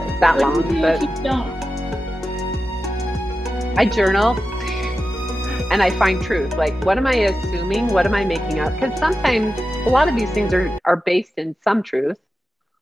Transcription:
0.00 2.51 F#1 medium
0.00 0.09 F#3 loud
0.00 2.53 F#3 medium
0.00 7.43 A#3 medium
0.00 1.61 C#4 loud
0.00 3.40 C#4 medium
0.00 2.54 E4 medium
0.00 1.00 F#4 loud
0.00 0.70 A#5 loud
0.08 0.38 F#3 medium
0.08 0.13 C#5 loud
0.08 kick loud
0.08 closed hi-hat soft
0.24 0.31 A#4 loud
0.39 0.68 F#3 loud
0.39 0.44 F#4 medium
0.39 closed hi-hat medium
0.55 closed hi-hat soft
0.69 0.99 F#3 medium
0.69 0.81 F#4 loud
0.69 1.31 G#5 loud
0.69 kick loud
0.69 closed hi-hat soft
1.00 1.05 F#4 loud
1.00 1.30 F#4 loud
1.00 closed hi-hat medium
1.00 low woodblock medium
1.16 1.23 F#5 medium
1.16 closed hi-hat soft
1.31 1.60 F#3 medium
1.31 1.36 F#4 medium
1.31 2.19 F#5 loud
1.31 kick loud
1.31 closed hi-hat soft
1.46 1.58 A#4 loud
1.61 1.91 C#4 loud
1.61 closed hi-hat medium
1.61 low woodblock medium
1.77 closed hi-hat soft
1.92 2.21 F#3 medium
1.92 1.97 C#5 loud
1.92 kick medium
1.92 cross-stick medium
1.92 closed hi-hat soft
2.08 2.15 A#4 loud
2.23 2.52 F#3 loud
2.23 2.28 F#4 medium
2.23 2.85 A#5 loud
2.23 closed hi-hat medium
2.39 closed hi-hat soft
2.54 7.40 B1 loud
2.54 7.43 B2 medium
2.54 2.83 F#3 medium
2.54 2.65 F#4 loud
2.54 kick loud
2.54 closed hi-hat soft
2.79 9.14 B3 medium
2.84 3.13 F#4 loud
2.84 2.89 F#4 loud
2.84 3.46 G#5 loud
2.84 closed hi-hat medium
2.99 3.07 F#5 medium
2.99 closed hi-hat soft
3.15 3.44 F#3 medium
3.15 10.78 D#4 medium
3.15 3.19 F#4 medium
3.15 kick loud
3.15 closed hi-hat soft
3.30 3.41 A#4 loud
3.45 3.74 B3 loud
3.45 3.76 F#5 loud
3.45 closed hi-hat medium
3.45 low woodblock medium
3.61 closed hi-hat soft
3.76 4.05 F#3 medium
3.76 3.80 B4 loud
3.76 4.05 A#5 loud
3.76 kick loud
3.76 closed hi-hat soft
3.91 3.99 A#4 loud
3.91 low woodblock medium
4.06 4.36 F#3 loud
4.06 4.11 F#4 medium
4.06 4.37 B5 loud
4.06 closed hi-hat medium
4.22 closed hi-hat soft
4.37 4.66 F#3 medium
4.37 4.49 F#4 loud
4.37 4.98 C#6 loud
4.37 kick medium
4.37 cross-stick medium
4.37 closed hi-hat soft
4.52 low woodblock medium
4.68 4.72 F#4 loud
4.68 4.97 F#4 loud
4.68 closed hi-hat medium
4.83 4.91 F#5 medium
4.83 closed hi-hat soft
4.98 5.27 F#3 medium
4.98 5.03 F#4 medium
4.98 6.82 D#6 loud
4.98 kick loud
4.98 closed hi-hat soft
5.14 5.25 A#4 loud
5.29 5.58 B3 loud
5.29 closed hi-hat medium
5.44 closed hi-hat soft
5.59 5.89 F#3 medium
5.59 5.64 B4 loud
5.59 kick loud
5.59 closed hi-hat soft
5.75 5.83 A#4 loud
5.90 6.19 F#3 medium
5.90 5.95 F#4 medium
5.90 closed hi-hat medium
5.90 low woodblock medium
6.06 closed hi-hat soft
6.20 6.50 F#3 medium
6.20 6.32 F#4 loud
6.20 kick medium
6.20 closed hi-hat soft
6.51 6.69 D#4 medium
6.51 6.59 D#5 loud
6.51 closed hi-hat medium
6.51 low woodblock medium
6.67 6.74 D#5 medium
6.67 closed hi-hat soft
6.82 7.11 F#3 medium
6.82 6.94 F#5 loud
6.82 kick loud
6.82 cross-stick medium
6.82 closed hi-hat soft
6.98 7.09 A#4 medium
7.13 7.42 D#4 medium
7.13 7.70 A#5 loud
7.13 closed hi-hat medium
7.28 closed hi-hat soft
7.43 10.78 G#1 medium
7.43 7.72 F#3 medium
7.43 10.78 G#3 medium
7.43 7.55 F#4 loud
7.43 kick loud
7.43 closed hi-hat soft
7.63 10.78 F#4 medium
7.74 8.03 B3 loud
7.74 7.78 F#4 loud
7.74 8.35 G#5 loud
7.74 closed hi-hat medium
7.89 7.97 F#5 medium
7.89 closed hi-hat soft
8.04 8.34 F#3 medium
8.04 8.09 F#4 medium
8.04 kick loud
8.04 closed hi-hat soft
8.20 8.31 G#4 loud
8.35 8.64 F#3 loud
8.35 10.78 B4 medium
8.35 8.97 F#5 loud
8.35 closed hi-hat medium
8.35 low woodblock medium
8.51 closed hi-hat soft
8.66 8.95 F#3 medium
8.66 8.70 B4 loud
8.66 kick loud
8.66 closed hi-hat soft
8.81 8.89 G#4 loud
8.81 low woodblock medium
8.96 9.25 F#4 loud
8.96 9.01 F#4 medium
8.96 9.58 G#5 loud
8.96 closed hi-hat medium
9.12 closed hi-hat soft
9.27 9.56 F#3 medium
9.27 9.39 F#4 loud
9.27 kick loud
9.27 cross-stick medium
9.27 closed hi-hat soft
9.43 low woodblock medium
9.57 9.87 B3 loud
9.57 9.62 F#4 loud
9.57 9.89 B5 loud
9.57 closed hi-hat medium
9.73 9.80 F#5 medium
9.73 closed hi-hat soft
9.88 10.17 F#3 medium
9.88 9.93 F#4 medium
9.88 10.19 A#5 loud
9.88 kick loud
9.88 closed hi-hat soft
10.03 10.15 G#4 loud
10.18 10.48 F#3 loud
10.18 10.78 G#5 loud
10.18 closed hi-hat medium
10.35 closed hi-hat soft
10.49 10.78 F#3 medium
10.49 10.54 B4 loud
10.49 kick loud
10.49 closed hi-hat soft
10.65 10.72 G#4 loud

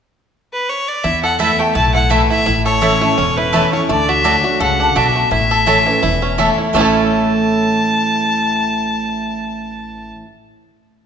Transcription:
0.53 0.70 B4 medium
0.69 0.90 C#5 medium
0.88 1.05 D5 medium
1.04 1.72 E2 medium
1.04 1.49 E2 medium
1.04 1.39 E4 medium
1.04 1.23 E5 loud
1.23 2.64 A4 medium
1.23 1.38 F#5 medium
1.39 1.73 E3 medium
1.39 1.49 A3 medium
1.39 1.74 A3 medium
1.39 1.74 B3 loud
1.39 1.50 E4 medium
1.39 1.74 E4 medium
1.39 1.50 B4 medium
1.39 1.61 E5 medium
1.39 1.50 A5 loud
1.59 2.10 A3 medium
1.59 1.75 G5 medium
1.75 2.20 B1 medium
1.75 2.43 A2 medium
1.75 1.94 E4 medium
1.75 1.93 A5 loud
1.94 2.29 E4 medium
1.94 2.12 F#5 medium
2.10 2.44 E3 medium
2.10 2.20 A3 medium
2.10 2.45 A3 medium
2.10 3.01 A3 medium
2.10 2.45 B3 medium
2.10 2.20 E4 medium
2.10 2.45 E4 loud
2.10 2.21 B4 medium
2.10 2.29 E5 medium
2.10 2.21 A5 medium
2.30 2.45 E4 medium
2.30 2.63 E5 loud
2.46 2.91 A1 medium
2.46 3.14 A2 medium
2.46 2.81 E4 medium
2.65 4.06 A4 medium
2.65 3.39 C#5 loud
2.81 3.00 E3 medium
2.81 2.92 A3 medium
2.81 3.01 A3 medium
2.81 3.01 C#4 loud
2.81 2.92 E4 medium
2.81 3.33 E4 medium
2.81 3.00 E4 medium
2.81 2.92 C#5 loud
2.81 2.92 A5 loud
3.01 3.53 A3 medium
3.01 3.18 C#4 soft
3.01 3.17 E4 medium
3.18 3.63 E1 medium
3.18 3.86 E2 medium
3.18 3.69 C#4 medium
3.37 3.86 E4 medium
3.37 3.73 B4 loud
3.52 3.72 E3 medium
3.52 3.63 A3 medium
3.52 3.89 A3 medium
3.52 3.73 A3 medium
3.52 3.73 C#4 loud
3.52 3.63 E4 medium
3.52 3.72 E4 loud
3.52 3.63 C#5 medium
3.52 3.63 A5 loud
3.73 3.89 C#4 medium
3.73 3.90 C#4 soft
3.73 3.88 E4 medium
3.73 3.88 C#5 medium
3.89 4.34 D2 medium
3.89 4.23 D3 medium
3.89 5.15 A3 medium
3.89 4.11 D5 medium
4.09 4.43 F#4 medium
4.09 4.61 E5 loud
4.24 4.43 D3 medium
4.24 4.76 F#3 medium
4.24 4.34 A3 loud
4.24 4.44 A3 medium
4.24 4.44 D4 loud
4.24 4.34 F#4 medium
4.24 4.43 F#4 medium
4.24 4.35 D5 medium
4.24 4.35 A5 medium
4.44 4.61 D4 soft
4.44 4.59 F#4 medium
4.44 4.93 F#4 medium
4.60 4.91 C#2 medium
4.60 4.94 C#3 medium
4.60 5.51 A4 medium
4.60 4.99 F#5 medium
4.80 5.28 D4 medium
4.95 5.26 B1 medium
4.95 5.30 B2 medium
4.95 5.06 A3 medium
4.95 5.06 F#4 medium
4.95 5.31 F#4 medium
4.95 5.06 D5 medium
4.95 5.32 E5 medium
4.95 5.06 A5 medium
5.16 5.67 A3 medium
5.31 5.76 A1 medium
5.31 5.99 A2 medium
5.31 5.83 E4 medium
5.31 6.55 E5 loud
5.51 6.00 A4 medium
5.66 5.86 E3 medium
5.66 5.77 A3 medium
5.66 6.19 A3 medium
5.66 5.86 A3 medium
5.66 5.87 C#4 medium
5.66 5.77 E4 loud
5.66 5.85 E4 loud
5.66 5.77 C#5 loud
5.66 5.77 A5 loud
5.86 6.35 E3 medium
5.86 6.03 C#4 soft
5.86 6.02 E4 medium
6.03 6.48 E1 medium
6.03 6.71 E2 medium
6.03 6.54 E4 medium
6.22 6.71 C#4 medium
6.38 6.73 E3 medium
6.38 6.48 A3 medium
6.38 6.73 A3 medium
6.38 6.73 C#4 medium
6.38 6.48 E4 medium
6.38 6.74 E4 medium
6.38 6.74 A4 medium
6.38 6.48 C#5 medium
6.38 6.49 A5 medium
6.58 6.74 E4 medium
6.73 10.11 A1 medium
6.73 10.23 A2 medium
6.73 10.25 E3 medium
6.73 10.23 A3 medium
6.73 10.12 A3 medium
6.73 10.25 A3 medium
6.73 10.26 C#4 medium
6.73 10.13 C#4 medium
6.73 10.24 E4 medium
6.73 10.25 C#5 medium
6.73 10.12 A5 loud
6.73 10.26 A5 loud
6.77 10.27 E4 medium
6.77 10.16 E4 medium
6.77 10.18 A4 medium

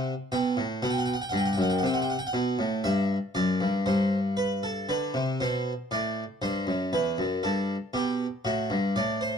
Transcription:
0.00 0.13 C3 medium
0.00 0.13 F#5 medium
0.32 0.57 B2 medium
0.32 0.63 G5 medium
0.57 0.82 A2 medium
0.82 1.14 B2 medium
0.82 0.91 F#5 medium
0.91 0.99 G5 medium
0.98 1.07 F#5 medium
1.06 1.14 G5 medium
1.14 1.22 F#5 medium
1.22 1.30 G5 medium
1.29 1.57 G2 medium
1.29 1.38 F#5 medium
1.37 1.46 G5 medium
1.45 1.54 F#5 medium
1.53 1.62 G5 medium
1.58 1.83 F#2 medium
1.62 1.70 F#5 medium
1.70 1.78 G5 medium
1.79 1.87 F#5 medium
1.83 2.15 C3 medium
1.83 1.94 G5 medium
1.94 2.02 F#5 medium
2.02 2.11 G5 medium
2.10 2.19 F#5 medium
2.19 2.27 G5 medium
2.27 2.83 F#5 medium
2.33 2.59 B2 medium
2.59 2.84 A2 medium
2.84 3.16 G2 medium
2.84 3.16 E5 medium
3.35 3.60 F#2 medium
3.35 3.67 D5 medium
3.61 3.85 G2 medium
3.86 4.85 G2 medium
3.86 4.18 C5 medium
4.37 4.62 B4 medium
4.63 4.88 A4 medium
4.89 5.14 D3 medium
4.89 5.21 B4 medium
5.14 5.39 C3 medium
5.40 5.72 B2 medium
5.40 5.72 C5 medium
5.91 6.23 A2 medium
5.91 6.23 D5 medium
6.42 6.67 G2 medium
6.42 6.73 C5 medium
6.67 6.92 F#2 medium
6.93 7.18 E2 medium
6.93 7.25 B4 medium
7.18 7.43 F#2 medium
7.43 7.75 G2 medium
7.43 7.75 A4 medium
7.94 8.25 B2 medium
7.94 8.26 G4 medium
8.45 8.70 A2 medium
8.45 8.76 F#4 medium
8.70 8.95 G2 medium
8.96 9.37 A2 medium
8.96 9.21 D5 medium
9.21 9.37 C5 medium

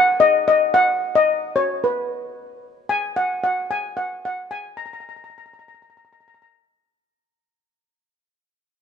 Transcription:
0.00 0.22 F#5 medium
0.20 0.45 D#5 medium
0.48 0.73 D#5 medium
0.74 1.17 F#5 medium
1.15 1.52 D#5 medium
1.56 1.68 C#5 medium
1.84 2.60 B4 medium
2.89 3.17 G#5 medium
3.16 3.42 F#5 medium
3.44 3.68 F#5 medium
3.71 3.98 G#5 medium
3.97 4.09 F#5 medium
4.25 4.52 F#5 medium
4.51 4.79 G#5 medium
4.77 4.84 A#5 medium
4.86 4.92 A#5 medium
4.93 4.99 A#5 medium
5.00 5.07 A#5 medium
5.09 5.15 A#5 medium
5.16 5.23 A#5 medium
5.24 5.29 A#5 medium
5.30 5.37 A#5 soft
5.38 5.45 A#5 medium
5.46 5.52 A#5 soft
5.53 5.58 A#5 medium
5.59 5.67 A#5 medium
5.68 5.73 A#5 medium
5.74 5.81 A#5 soft
5.82 5.89 A#5 medium
5.90 5.96 A#5 soft
5.97 6.03 A#5 medium
6.05 6.11 A#5 soft
6.13 6.19 A#5 medium
6.20 6.27 A#5 soft
6.28 6.33 A#5 medium
6.34 6.41 A#5 medium
6.42 6.50 A#5 medium

